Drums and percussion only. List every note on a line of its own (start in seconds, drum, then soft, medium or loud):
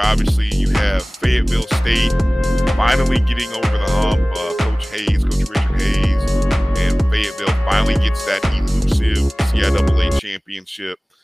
0.04 open hi-hat loud
0.18 closed hi-hat medium
0.28 kick loud
0.28 closed hi-hat medium
0.52 open hi-hat loud
0.66 open hi-hat medium
0.76 kick loud
0.76 clap loud
0.76 closed hi-hat medium
1.00 open hi-hat medium
1.14 closed hi-hat medium
1.24 kick loud
1.24 closed hi-hat medium
1.48 open hi-hat loud
1.62 closed hi-hat medium
1.72 kick loud
1.72 clap loud
1.72 closed hi-hat soft
1.96 open hi-hat loud
2.10 closed hi-hat medium
2.20 kick loud
2.20 closed hi-hat medium
2.44 open hi-hat loud
2.58 closed hi-hat medium
2.68 kick loud
2.68 clap loud
2.68 closed hi-hat medium
2.92 open hi-hat loud
3.06 closed hi-hat medium
3.16 kick loud
3.16 closed hi-hat medium
3.40 open hi-hat loud
3.54 closed hi-hat medium
3.64 kick loud
3.64 clap loud
3.64 closed hi-hat medium
3.88 open hi-hat loud
4.02 closed hi-hat medium
4.12 kick loud
4.12 closed hi-hat medium
4.35 open hi-hat loud
4.50 open hi-hat medium
4.59 kick loud
4.59 clap loud
4.59 closed hi-hat medium
4.83 open hi-hat loud
4.98 closed hi-hat medium
5.07 kick loud
5.07 closed hi-hat medium
5.31 open hi-hat loud
5.46 closed hi-hat medium
5.56 kick loud
5.56 clap loud
5.56 closed hi-hat medium
5.79 open hi-hat loud
5.94 closed hi-hat medium
6.04 kick loud
6.04 closed hi-hat medium
6.28 open hi-hat loud
6.42 closed hi-hat medium
6.52 kick loud
6.52 clap loud
6.52 closed hi-hat medium
6.76 open hi-hat loud
6.90 closed hi-hat medium
7.00 kick loud
7.00 closed hi-hat medium
7.24 open hi-hat loud
7.38 closed hi-hat medium
7.48 kick loud
7.48 clap loud
7.48 closed hi-hat soft
7.72 open hi-hat loud
7.86 closed hi-hat medium
7.96 kick loud
7.96 closed hi-hat medium
8.20 open hi-hat loud
8.34 open hi-hat medium
8.44 kick loud
8.44 clap loud
8.44 closed hi-hat medium
8.68 open hi-hat loud
8.82 closed hi-hat medium
8.91 kick loud
8.91 closed hi-hat medium
9.15 open hi-hat loud
9.30 closed hi-hat medium
9.39 kick loud
9.39 clap loud
9.39 closed hi-hat soft
9.63 open hi-hat loud
9.78 closed hi-hat medium
9.88 kick loud
9.88 closed hi-hat medium
10.11 open hi-hat loud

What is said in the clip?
Obviously, you have Fayetteville State finally getting over the hump. Uh, Coach Hayes, Coach Richard Hayes, and Fayetteville finally gets that elusive CIAA championship.